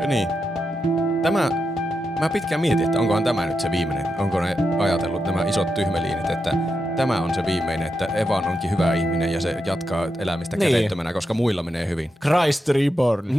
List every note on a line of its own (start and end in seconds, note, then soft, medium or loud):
0.00 0.79 E3 medium
0.00 0.15 D5 medium
0.00 0.15 G5 medium
0.16 0.28 G5 medium
0.30 0.42 G5 medium
0.43 0.55 G5 medium
0.56 0.96 E5 medium
0.56 0.83 G5 medium
0.84 2.67 E3 medium
0.84 1.10 E4 medium
0.98 1.37 E5 medium
1.23 1.25 G5 medium
1.51 1.75 G5 medium
1.77 1.90 G5 medium
1.91 2.03 G5 medium
2.04 2.15 G5 medium
2.17 2.30 G5 medium
2.31 2.43 G5 medium
2.44 2.46 G5 medium
2.70 4.55 E3 medium
2.70 2.97 E4 medium
2.70 3.10 G5 medium
2.84 3.24 E5 medium
3.11 3.13 G5 medium
3.37 3.62 G5 medium
3.50 3.91 E5 medium
3.63 3.76 G5 medium
3.77 3.90 G5 medium
3.92 4.04 G5 medium
4.05 4.17 G5 medium
4.18 4.31 G5 medium
4.32 4.34 G5 medium
4.58 6.50 E3 medium
4.58 4.85 D4 medium
4.58 4.99 E5 medium
4.72 5.13 D5 medium
4.99 5.01 G5 medium
5.25 5.53 G5 medium
5.40 5.81 D5 medium
5.54 5.66 G5 medium
5.67 5.81 G5 medium
5.82 5.95 G5 medium
5.96 6.10 G5 medium
6.11 6.23 G5 medium
6.24 6.67 E5 medium
6.24 6.51 G5 medium
6.52 8.74 E3 medium
6.52 6.82 E4 medium
6.52 6.97 G5 medium
6.68 7.13 E5 medium
6.98 7.00 G5 medium
7.29 7.60 G5 medium
7.44 7.92 E5 medium
7.61 7.76 G5 medium
7.77 7.92 G5 medium
7.93 8.08 G5 medium
8.09 8.25 G5 medium
8.26 8.42 G5 medium
8.43 8.45 G5 medium
8.78 12.12 E3 medium
8.78 12.17 E4 medium
8.83 8.86 E5 medium
8.83 12.25 E5 medium